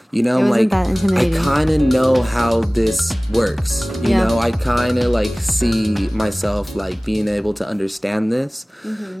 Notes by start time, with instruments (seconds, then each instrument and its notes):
0.72 fingered electric bass F#2, kick, tambourine
0.85 closed hi-hat, tambourine
0.95 tine electric piano A3 E4 F#4 G#4 C#5, open hi-hat, tambourine
1.08 fingered electric bass F#2, closed hi-hat, tambourine, high woodblock
1.20 kick, snare, tambourine
1.32 closed hi-hat, tambourine
1.43 fingered electric bass F#1, tine electric piano A3 E4 F#4 G#4 C#5, open hi-hat, tambourine
1.56 fingered electric bass E2, kick, closed hi-hat, tambourine
1.67 kick, tambourine
1.79 tine electric piano A3 E4 F#4 G#4 C#5, closed hi-hat
1.91 fingered electric bass B2, open hi-hat, tambourine, high woodblock
2.04 fingered electric bass F#2, closed hi-hat, tambourine
2.14 tine electric piano A3 E4 F#4 G#4 C#5, kick, snare, tambourine
2.28 tambourine
2.38 fingered electric bass E2, tine electric piano B3 D4 F#4 G#4 C#5, open hi-hat, tambourine, high woodblock
2.51 fingered electric bass E2, closed hi-hat, tambourine
2.63 kick, tambourine
2.75 closed hi-hat, tambourine
2.86 tine electric piano B3 D4 F#4 G#4 C#5, open hi-hat, tambourine
2.99 fingered electric bass E2, closed hi-hat, tambourine, high woodblock
3.10 kick, snare, tambourine
3.23 closed hi-hat, tambourine
3.33 fingered electric bass E1, tine electric piano B3 D4 F#4 G#4 C#5, open hi-hat, tambourine
3.46 fingered electric bass D2, closed hi-hat, tambourine
3.58 kick, tambourine
3.70 tine electric piano B3 D4 F#4 G#4 C#5, closed hi-hat
3.82 fingered electric bass G#2, open hi-hat, tambourine, high woodblock
3.94 fingered electric bass E2, closed hi-hat, tambourine
4.05 tine electric piano B3 D4 F#4 G#4 C#5, kick, snare, tambourine
4.18 tambourine
4.29 fingered electric bass E2, tine electric piano B3 D4 F#4 G#4 C#5, open hi-hat, tambourine
4.41 fingered electric bass E2, closed hi-hat, tambourine
4.53 kick, tambourine
4.66 closed hi-hat, tambourine
4.77 tine electric piano A3 E4 F#4 G#4 C#5, open hi-hat, tambourine
4.89 fingered electric bass F#2, closed hi-hat, tambourine, high woodblock
5.01 kick, snare, tambourine
5.13 closed hi-hat, tambourine
5.24 fingered electric bass F#1, tine electric piano A3 E4 F#4 G#4 C#5, open hi-hat, tambourine
5.37 fingered electric bass E2, kick, closed hi-hat, tambourine
5.49 kick, tambourine
5.60 tine electric piano A3 E4 F#4 G#4 C#5, closed hi-hat
5.72 fingered electric bass B2, open hi-hat, tambourine, high woodblock
5.85 fingered electric bass F#2, closed hi-hat, tambourine
5.95 tine electric piano A3 E4 F#4 G#4 C#5, kick, snare, tambourine
6.09 tambourine
6.20 fingered electric bass F#2, tine electric piano A3 E4 F#4 G#4 C#5, open hi-hat, tambourine, high woodblock
6.32 fingered electric bass F#2, closed hi-hat, tambourine
6.44 kick, tambourine
6.56 closed hi-hat, tambourine
6.67 tine electric piano B3 C#4 E4 G#4 C#5, open hi-hat, tambourine
6.79 fingered electric bass C#2, closed hi-hat, tambourine, high woodblock
6.91 kick, snare, tambourine
7.03 closed hi-hat, tambourine
7.15 fingered electric bass C#3, tine electric piano B3 C#4 E4 G#4 C#5, open hi-hat, tambourine
7.27 fingered electric bass B1, closed hi-hat, tambourine
7.39 kick, tambourine
7.51 tine electric piano B3 C#4 E4 G#4 C#5, closed hi-hat
7.62 fingered electric bass F#2, open hi-hat, tambourine, high woodblock
7.75 fingered electric bass C#2, closed hi-hat, tambourine
7.86 tine electric piano B3 C#4 E4 G#4 C#5, kick, snare, tambourine
7.99 tambourine
8.10 fingered electric bass C#2, tine electric piano B3 C#4 E4 G#4 C#5, open hi-hat, tambourine
8.23 fingered electric bass C#2, closed hi-hat, tambourine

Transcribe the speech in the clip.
You know, like. I kind of know how this works. You Yeah. know, I kind of like see myself like being able to understand this. Mm-hmm.